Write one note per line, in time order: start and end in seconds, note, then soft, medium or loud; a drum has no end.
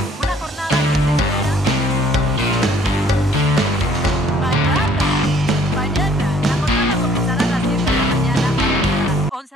0.00 open hi-hat medium
0.23 kick loud
0.23 open hi-hat medium
0.23 cowbell medium
0.47 open hi-hat medium
0.71 1.16 D2 medium
0.71 1.19 D3 loud
0.71 snare loud
0.71 open hi-hat medium
0.71 cowbell medium
0.95 kick medium
0.95 open hi-hat medium
1.18 1.41 G1 loud
1.18 1.43 G2 loud
1.18 kick loud
1.18 open hi-hat medium
1.18 cowbell loud
1.43 1.65 G1 medium
1.43 1.63 G2 medium
1.43 open hi-hat medium
1.66 2.35 C2 medium
1.66 2.38 C3 loud
1.66 snare loud
1.66 open hi-hat medium
1.66 cowbell medium
1.90 open hi-hat medium
2.14 kick loud
2.14 open hi-hat medium
2.14 cowbell loud
2.38 2.61 A#1 medium
2.38 2.62 A#2 loud
2.38 open hi-hat medium
2.52 snare soft
2.62 2.85 G1 medium
2.62 2.82 G2 medium
2.62 snare loud
2.62 open hi-hat medium
2.62 cowbell medium
2.85 3.08 G1 medium
2.85 3.09 G2 loud
2.85 kick medium
2.85 open hi-hat medium
3.09 3.32 G1 medium
3.09 3.29 G2 medium
3.09 kick loud
3.09 open hi-hat medium
3.09 cowbell loud
3.33 3.56 D2 loud
3.33 3.57 D3 loud
3.33 open hi-hat medium
3.56 3.80 G1 medium
3.56 3.81 G2 loud
3.56 snare loud
3.56 open hi-hat medium
3.56 cowbell medium
3.80 4.49 F1 medium
3.80 4.52 F2 loud
3.80 kick medium
3.80 open hi-hat medium
3.94 snare soft
4.04 kick loud
4.04 snare medium
4.04 cowbell medium
4.28 high tom medium
4.52 4.75 D2 loud
4.52 4.76 D3 loud
4.52 mid tom medium
4.52 cowbell medium
4.65 mid tom medium
4.76 4.99 G1 medium
4.76 4.99 G2 loud
4.76 floor tom loud
4.88 floor tom loud
5.00 5.22 G1 medium
5.00 5.23 G2 medium
5.00 5.23 D3 loud
5.00 5.23 G3 loud
5.00 kick loud
5.00 crash loud
5.24 5.47 G1 medium
5.24 5.46 G2 medium
5.24 5.46 D3 medium
5.24 open hi-hat medium
5.48 5.93 G1 medium
5.48 5.70 G2 medium
5.48 5.70 D3 medium
5.48 snare loud
5.48 open hi-hat medium
5.72 5.94 G2 medium
5.72 5.95 D3 medium
5.72 open hi-hat medium
5.96 6.40 G1 medium
5.96 6.18 G2 medium
5.96 6.18 D3 medium
5.96 kick loud
5.96 open hi-hat medium
6.20 6.42 G2 medium
6.20 6.42 D3 medium
6.20 open hi-hat medium
6.43 6.66 C2 medium
6.43 6.66 G2 medium
6.43 6.66 D3 medium
6.43 snare loud
6.43 open hi-hat medium
6.67 6.90 A#1 medium
6.67 6.90 A#2 medium
6.67 6.91 F3 loud
6.67 6.92 A#3 loud
6.67 kick loud
6.67 open hi-hat medium
6.91 7.36 A#1 medium
6.91 7.14 A#2 medium
6.91 7.14 F3 medium
6.91 open hi-hat medium
7.15 7.38 A#2 medium
7.15 7.38 F3 medium
7.15 open hi-hat medium
7.39 7.62 A#1 medium
7.39 7.62 A#2 medium
7.39 7.62 F3 medium
7.39 snare loud
7.39 open hi-hat medium
7.63 7.86 A#1 medium
7.63 7.86 A#2 medium
7.63 7.86 F3 medium
7.63 open hi-hat medium
7.77 snare soft
7.87 8.32 C2 medium
7.87 8.10 C3 medium
7.87 8.11 E3 medium
7.87 8.11 G3 loud
7.87 kick loud
7.87 open hi-hat medium
8.11 8.34 C3 medium
8.11 8.34 E3 medium
8.11 open hi-hat medium
8.35 8.57 C2 medium
8.35 8.57 C3 medium
8.35 8.57 E3 medium
8.35 snare loud
8.35 open hi-hat medium
8.58 8.82 F#1 medium
8.58 8.82 C3 loud
8.58 8.82 E3 loud
8.58 8.82 G3 loud
8.58 kick medium
8.58 open hi-hat medium
8.83 9.06 G1 medium
8.83 9.05 G2 medium
8.83 9.05 D3 medium
8.83 9.07 G3 medium
8.83 kick loud
8.83 open hi-hat medium
9.06 9.29 G1 medium
9.06 9.29 G2 medium
9.06 9.29 D3 medium
9.06 open hi-hat medium